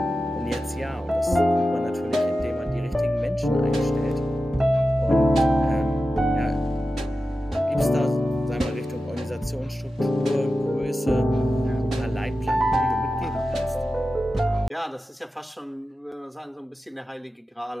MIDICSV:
0, 0, Header, 1, 5, 480
1, 0, Start_track
1, 0, Tempo, 809717
1, 777, Time_signature, 4, 2, 24, 8
1, 4617, Tempo, 819672
1, 8652, End_track
2, 0, Start_track
2, 0, Title_t, "Grand piano"
2, 0, Program_c, 0, 0
2, 0, Control_c, 0, 64, 127
2, 0, Note_on_c, 0, 54, 36
2, 0, Note_on_c, 0, 55, 52
2, 0, Note_on_c, 0, 59, 44
2, 0, Note_on_c, 0, 62, 38
2, 0, Note_on_c, 0, 64, 48
2, 0, Note_on_c, 0, 69, 56
2, 0, Note_on_c, 0, 71, 44
2, 0, Note_on_c, 0, 79, 72
2, 0, Note_on_c, 0, 81, 85
2, 607, Note_off_c, 0, 79, 0
2, 646, Note_on_c, 0, 76, 71
2, 751, Note_on_c, 0, 53, 51
2, 773, Note_off_c, 0, 55, 0
2, 774, Note_on_c, 0, 60, 47
2, 775, Note_off_c, 0, 62, 0
2, 778, Note_off_c, 0, 59, 0
2, 780, Note_off_c, 0, 54, 0
2, 783, Note_off_c, 0, 71, 0
2, 784, Note_off_c, 0, 64, 0
2, 784, Control_c, 0, 64, 0
2, 785, Note_off_c, 0, 81, 0
2, 788, Note_off_c, 0, 69, 0
2, 792, Note_off_c, 0, 76, 0
2, 797, Note_on_c, 0, 63, 42
2, 803, Note_on_c, 0, 77, 78
2, 817, Note_on_c, 0, 68, 54
2, 906, Control_c, 0, 64, 127
2, 1246, Note_off_c, 0, 77, 0
2, 1265, Note_on_c, 0, 75, 73
2, 1721, Note_off_c, 0, 53, 0
2, 1732, Note_off_c, 0, 60, 0
2, 1741, Control_c, 0, 64, 0
2, 1744, Note_off_c, 0, 63, 0
2, 1747, Note_on_c, 0, 74, 66
2, 1752, Note_off_c, 0, 75, 0
2, 1754, Note_off_c, 0, 68, 0
2, 1863, Control_c, 0, 64, 127
2, 2033, Note_on_c, 0, 50, 56
2, 2056, Note_on_c, 0, 58, 44
2, 2078, Note_on_c, 0, 60, 43
2, 2097, Note_on_c, 0, 68, 51
2, 2194, Note_off_c, 0, 74, 0
2, 2242, Note_on_c, 0, 72, 66
2, 2607, Note_off_c, 0, 72, 0
2, 2679, Note_off_c, 0, 50, 0
2, 2690, Note_off_c, 0, 58, 0
2, 2699, Control_c, 0, 64, 0
2, 2701, Note_off_c, 0, 60, 0
2, 2711, Note_off_c, 0, 68, 0
2, 2728, Note_on_c, 0, 76, 83
2, 2790, Control_c, 0, 64, 127
2, 3015, Note_on_c, 0, 50, 57
2, 3017, Note_on_c, 0, 57, 53
2, 3024, Note_on_c, 0, 60, 57
2, 3027, Note_on_c, 0, 64, 64
2, 3184, Note_on_c, 0, 79, 73
2, 3204, Note_off_c, 0, 76, 0
2, 3635, Note_off_c, 0, 79, 0
2, 3639, Note_off_c, 0, 57, 0
2, 3648, Note_on_c, 0, 57, 38
2, 3661, Note_on_c, 0, 78, 73
2, 3667, Note_on_c, 0, 62, 42
2, 4443, Note_off_c, 0, 78, 0
2, 4475, Note_on_c, 0, 76, 65
2, 4583, Note_off_c, 0, 50, 0
2, 4591, Note_on_c, 0, 50, 49
2, 4601, Note_off_c, 0, 57, 0
2, 4610, Note_on_c, 0, 57, 42
2, 4612, Note_off_c, 0, 76, 0
2, 4618, Note_off_c, 0, 60, 0
2, 4619, Note_off_c, 0, 64, 0
2, 4624, Note_off_c, 0, 62, 0
2, 4624, Control_c, 0, 64, 0
2, 4625, Note_on_c, 0, 74, 61
2, 4633, Note_on_c, 0, 59, 45
2, 4654, Note_on_c, 0, 66, 52
2, 4717, Control_c, 0, 64, 127
2, 5564, Note_off_c, 0, 50, 0
2, 5573, Note_off_c, 0, 57, 0
2, 5584, Note_off_c, 0, 59, 0
2, 5584, Control_c, 0, 64, 0
2, 5595, Note_off_c, 0, 66, 0
2, 5675, Control_c, 0, 64, 127
2, 5903, Note_on_c, 0, 50, 43
2, 5908, Note_on_c, 0, 60, 38
2, 5909, Note_on_c, 0, 56, 38
2, 5911, Note_on_c, 0, 67, 47
2, 6040, Note_off_c, 0, 74, 0
2, 6059, Note_on_c, 0, 68, 35
2, 6299, Note_on_c, 0, 70, 40
2, 6444, Note_off_c, 0, 68, 0
2, 6533, Note_off_c, 0, 67, 0
2, 6534, Note_on_c, 0, 48, 49
2, 6535, Note_on_c, 0, 57, 47
2, 6539, Note_on_c, 0, 47, 47
2, 6542, Note_on_c, 0, 67, 51
2, 6543, Note_off_c, 0, 50, 0
2, 6545, Note_off_c, 0, 60, 0
2, 6546, Note_off_c, 0, 56, 0
2, 6553, Control_c, 0, 64, 0
2, 6641, Note_off_c, 0, 70, 0
2, 6670, Control_c, 0, 64, 127
2, 7361, Note_on_c, 0, 81, 80
2, 7428, Note_off_c, 0, 81, 0
2, 7438, Note_on_c, 0, 83, 76
2, 7505, Note_off_c, 0, 83, 0
2, 7509, Note_on_c, 0, 79, 73
2, 7738, Note_off_c, 0, 79, 0
2, 7747, Note_on_c, 0, 79, 42
2, 7873, Note_on_c, 0, 76, 46
2, 7891, Note_off_c, 0, 79, 0
2, 7983, Note_on_c, 0, 74, 40
2, 8034, Note_off_c, 0, 76, 0
2, 8104, Note_on_c, 0, 72, 41
2, 8209, Note_off_c, 0, 74, 0
2, 8220, Note_on_c, 0, 71, 48
2, 8308, Note_off_c, 0, 72, 0
2, 8342, Note_on_c, 0, 69, 45
2, 8365, Note_off_c, 0, 71, 0
2, 8451, Note_off_c, 0, 48, 0
2, 8452, Note_off_c, 0, 57, 0
2, 8454, Note_off_c, 0, 47, 0
2, 8455, Note_off_c, 0, 67, 0
2, 8464, Control_c, 0, 64, 0
2, 8482, Note_on_c, 0, 77, 62
2, 8506, Note_off_c, 0, 69, 0
2, 8555, Control_c, 0, 64, 127
2, 8652, Note_off_c, 0, 77, 0
2, 8652, End_track
3, 0, Start_track
3, 0, Title_t, "Upright bass"
3, 0, Program_c, 1, 32
3, 0, Note_on_c, 1, 38, 73
3, 756, Note_off_c, 1, 38, 0
3, 780, Note_on_c, 1, 41, 67
3, 1394, Note_off_c, 1, 41, 0
3, 1418, Note_on_c, 1, 39, 49
3, 1565, Note_off_c, 1, 39, 0
3, 1577, Note_on_c, 1, 36, 65
3, 1724, Note_off_c, 1, 36, 0
3, 1731, Note_on_c, 1, 34, 77
3, 2667, Note_off_c, 1, 34, 0
3, 2688, Note_on_c, 1, 36, 76
3, 3627, Note_off_c, 1, 36, 0
3, 3651, Note_on_c, 1, 31, 81
3, 4438, Note_off_c, 1, 31, 0
3, 4457, Note_on_c, 1, 42, 58
3, 4602, Note_off_c, 1, 42, 0
3, 4608, Note_on_c, 1, 35, 72
3, 5068, Note_off_c, 1, 35, 0
3, 5091, Note_on_c, 1, 41, 67
3, 5551, Note_off_c, 1, 41, 0
3, 5572, Note_on_c, 1, 34, 79
3, 6365, Note_off_c, 1, 34, 0
3, 6543, Note_on_c, 1, 33, 78
3, 7481, Note_off_c, 1, 33, 0
3, 7504, Note_on_c, 1, 28, 74
3, 8433, Note_off_c, 1, 28, 0
3, 8457, Note_on_c, 1, 32, 77
3, 8652, Note_off_c, 1, 32, 0
3, 8652, End_track
4, 0, Start_track
4, 0, Title_t, "Muted upright bass strokes"
4, 6390, Note_on_c, 9, 29, 28
4, 6448, Note_off_c, 9, 29, 0
4, 8652, End_track
5, 0, Start_track
5, 0, Title_t, "Drums"
5, 305, Note_on_c, 9, 38, 36
5, 305, Note_on_c, 9, 44, 49
5, 365, Note_off_c, 9, 38, 0
5, 365, Note_off_c, 9, 44, 0
5, 781, Note_on_c, 9, 25, 27
5, 1261, Note_on_c, 9, 38, 39
5, 1261, Note_on_c, 9, 44, 46
5, 1320, Note_off_c, 9, 38, 0
5, 1320, Note_off_c, 9, 44, 0
5, 1739, Note_off_c, 9, 25, 0
5, 1739, Note_on_c, 9, 25, 34
5, 2213, Note_on_c, 9, 38, 39
5, 2213, Note_on_c, 9, 44, 44
5, 2272, Note_off_c, 9, 38, 0
5, 2272, Note_off_c, 9, 44, 0
5, 2691, Note_off_c, 9, 25, 0
5, 2691, Note_on_c, 9, 25, 34
5, 3175, Note_on_c, 9, 38, 41
5, 3175, Note_on_c, 9, 44, 52
5, 3234, Note_off_c, 9, 38, 0
5, 3234, Note_off_c, 9, 44, 0
5, 3654, Note_off_c, 9, 25, 0
5, 3654, Note_on_c, 9, 25, 35
5, 4131, Note_on_c, 9, 38, 42
5, 4131, Note_on_c, 9, 44, 42
5, 4190, Note_off_c, 9, 38, 0
5, 4190, Note_off_c, 9, 44, 0
5, 4455, Note_on_c, 9, 38, 27
5, 4514, Note_off_c, 9, 38, 0
5, 4624, Note_off_c, 9, 25, 0
5, 4624, Note_on_c, 9, 25, 37
5, 4624, Note_on_c, 9, 38, 25
5, 4682, Note_off_c, 9, 38, 0
5, 5093, Note_on_c, 9, 38, 44
5, 5093, Note_on_c, 9, 44, 45
5, 5151, Note_off_c, 9, 38, 0
5, 5151, Note_off_c, 9, 44, 0
5, 5423, Note_on_c, 9, 38, 24
5, 5482, Note_off_c, 9, 38, 0
5, 5578, Note_off_c, 9, 25, 0
5, 5578, Note_on_c, 9, 25, 35
5, 6060, Note_on_c, 9, 38, 35
5, 6060, Note_on_c, 9, 44, 40
5, 6119, Note_off_c, 9, 38, 0
5, 6119, Note_off_c, 9, 44, 0
5, 6543, Note_off_c, 9, 25, 0
5, 6543, Note_on_c, 9, 25, 33
5, 7031, Note_on_c, 9, 38, 36
5, 7031, Note_on_c, 9, 44, 52
5, 7090, Note_off_c, 9, 38, 0
5, 7090, Note_off_c, 9, 44, 0
5, 7510, Note_off_c, 9, 25, 0
5, 7510, Note_on_c, 9, 25, 33
5, 7510, Note_on_c, 9, 38, 27
5, 7569, Note_off_c, 9, 38, 0
5, 7991, Note_on_c, 9, 38, 37
5, 7991, Note_on_c, 9, 44, 45
5, 8050, Note_off_c, 9, 38, 0
5, 8050, Note_off_c, 9, 44, 0
5, 8468, Note_off_c, 9, 25, 0
5, 8468, Note_on_c, 9, 25, 31
5, 8468, Note_on_c, 9, 38, 26
5, 8527, Note_off_c, 9, 38, 0
5, 8652, Note_off_c, 9, 25, 0
5, 8652, End_track
0, 0, End_of_file